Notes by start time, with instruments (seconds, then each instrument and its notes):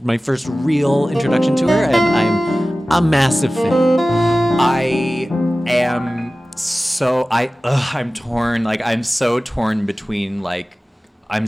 0.44 upright piano F2
0.85 upright piano F3 G3 A#3 D#4
1.15 tenor saxophone A#3
1.25 upright piano F3 G3 A#3 D#4, tenor saxophone C4
1.66 upright piano C2, tenor saxophone D#4
1.93 tenor saxophone F4
2.06 upright piano F3 G3 A#3 D#4
2.47 upright piano F3 G3 A#3 D#4
2.88 upright piano D#2
3.27 upright piano F3 G#3 C#4 D#4
3.56 tenor saxophone A#3
3.67 upright piano F3 G#3 C#4 D#4, tenor saxophone C4
3.98 tenor saxophone F4
4.09 upright piano A#1
4.50 upright piano F3 G#3 C#4 D#4
4.90 upright piano F3 G#3 C#4 D#4
5.29 upright piano F2 F3 G#3 C4 C5
5.72 upright piano D#5
5.79 upright piano G5
5.88 upright piano C6
5.97 upright piano F6
6.07 upright piano G#6
6.18 upright piano D#7